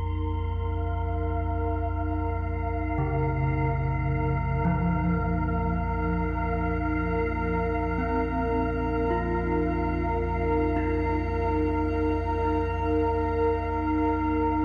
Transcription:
0.00 14.64 A#1 medium
0.00 14.64 F2 medium
0.00 14.64 D#4 medium
0.00 14.64 A#4 medium
0.00 14.64 A#5 medium
0.00 0.26 C6 medium
0.18 14.64 F5 medium
2.98 4.88 C#3 medium
4.65 11.32 F3 medium
7.98 14.64 C4 soft
9.10 10.99 F4 medium
10.76 14.64 D#4 medium

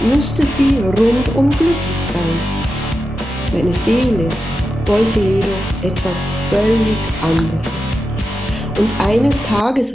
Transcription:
0.00 0.11 F#1 loud
0.00 0.13 F#2 loud
0.00 0.14 C#3 loud
0.00 1.48 D3 medium
0.00 0.14 F#3 loud
0.00 1.50 A3 medium
0.00 2.05 F#4 medium
0.00 1.48 D5 medium
0.14 0.40 D1 medium
0.14 0.36 D2 medium
0.14 0.36 A2 medium
0.14 kick medium
0.42 0.68 D1 loud
0.42 0.68 D2 medium
0.42 0.69 A2 loud
0.42 0.69 D3 loud
0.42 kick loud
0.42 china medium
0.69 0.96 D1 medium
0.69 0.92 D2 medium
0.69 0.92 A2 medium
0.69 kick loud
0.97 1.23 G1 loud
0.97 1.24 G2 medium
0.97 1.24 D3 medium
0.97 1.24 G3 medium
0.97 snare loud
0.97 china medium
1.25 1.52 D1 medium
1.25 1.47 D2 medium
1.25 1.47 A2 medium
1.25 kick loud
1.52 2.05 F#1 medium
1.52 2.07 F#2 medium
1.52 2.08 C#3 loud
1.52 2.09 C#3 medium
1.52 2.08 F#3 loud
1.52 2.09 F#3 medium
1.52 2.08 C#5 medium
1.52 kick loud
1.52 china medium
2.08 2.60 G1 loud
2.08 2.62 G2 medium
2.08 2.63 D3 loud
2.08 5.95 D3 medium
2.08 2.64 G3 loud
2.08 2.64 G3 medium
2.08 2.64 G4 medium
2.08 5.95 D5 medium
2.08 snare loud
2.08 china medium
2.62 2.90 D1 loud
2.62 2.88 D2 loud
2.62 2.89 A2 medium
2.62 2.91 D3 loud
2.62 5.95 A3 medium
2.62 kick loud
2.62 china medium
2.68 6.51 F#4 medium
2.90 3.18 D1 medium
2.90 3.13 D2 medium
2.90 3.13 A2 medium
2.90 kick loud
3.18 3.45 C2 loud
3.18 3.46 C3 medium
3.18 3.46 G3 loud
3.18 3.47 C4 loud
3.18 snare loud
3.18 china medium
3.47 3.73 D1 medium
3.47 3.69 D2 medium
3.47 3.69 A2 medium
3.47 kick medium
3.74 4.01 G1 medium
3.74 4.01 G2 medium
3.74 4.01 D3 medium
3.74 4.02 G3 loud
3.74 kick loud
3.74 china medium
4.01 4.29 D1 medium
4.01 4.24 D2 medium
4.01 4.24 A2 medium
4.01 kick medium
4.30 4.56 F#1 medium
4.30 4.57 F#2 medium
4.30 4.58 C#3 loud
4.30 4.58 F#3 loud
4.30 snare loud
4.30 china medium
4.58 4.84 D1 medium
4.58 4.80 D2 medium
4.58 4.80 A2 medium
4.58 kick medium
4.87 5.13 D1 medium
4.87 5.13 D2 loud
4.87 5.14 A2 loud
4.87 5.14 D3 loud
4.87 kick loud
4.87 china medium
4.87 crash loud
5.14 5.40 D1 medium
5.14 5.36 D2 medium
5.14 5.37 A2 medium
5.14 kick medium
5.41 5.68 G1 medium
5.41 5.69 G2 medium
5.41 5.69 D3 medium
5.41 5.69 G3 loud
5.41 snare loud
5.41 china medium
5.70 5.96 D1 medium
5.70 5.92 D2 medium
5.70 5.92 A2 medium
5.70 kick medium
5.96 6.50 F#1 medium
5.96 6.52 F#2 medium
5.96 6.51 C#3 loud
5.96 6.53 C#3 medium
5.96 6.52 F#3 medium
5.96 6.53 F#3 medium
5.96 6.54 C#5 medium
5.96 kick loud
5.96 china medium
6.52 7.04 G1 medium
6.52 7.08 G2 medium
6.52 7.09 D3 medium
6.52 7.08 D3 loud
6.52 7.09 G3 medium
6.52 7.09 G3 loud
6.52 7.09 G4 medium
6.52 9.61 D5 medium
6.52 snare loud
6.52 china medium
7.08 7.35 D1 medium
7.08 7.35 D2 medium
7.08 7.36 A2 loud
7.08 7.36 D3 loud
7.08 9.61 D3 medium
7.08 9.61 A3 medium
7.08 9.61 F#4 medium
7.08 kick loud
7.08 china medium
7.37 7.63 D1 medium
7.37 7.59 D2 medium
7.37 7.59 A2 medium
7.37 kick medium
7.64 7.90 C2 loud
7.64 7.91 C3 medium
7.64 7.91 G3 medium
7.64 7.92 C4 loud
7.64 snare loud
7.64 china medium
7.92 8.18 D1 medium
7.92 8.14 D2 medium
7.92 8.14 A2 medium
7.92 kick medium
8.19 8.47 G1 medium
8.19 8.46 G2 medium
8.19 8.47 D3 medium
8.19 8.47 G3 loud
8.19 kick loud
8.19 china medium
8.46 8.74 D1 medium
8.46 8.69 D2 medium
8.46 8.70 A2 medium
8.46 kick medium
8.75 9.01 F#1 medium
8.75 9.02 F#2 medium
8.75 9.03 C#3 loud
8.75 9.03 F#3 loud
8.75 snare loud
8.75 china medium
9.03 9.30 D1 medium
9.03 9.26 D2 medium
9.03 9.26 A2 medium
9.03 kick medium
9.31 9.58 D1 loud
9.31 9.58 D2 loud
9.31 9.58 A2 loud
9.31 9.58 D3 loud
9.31 kick loud
9.31 china medium

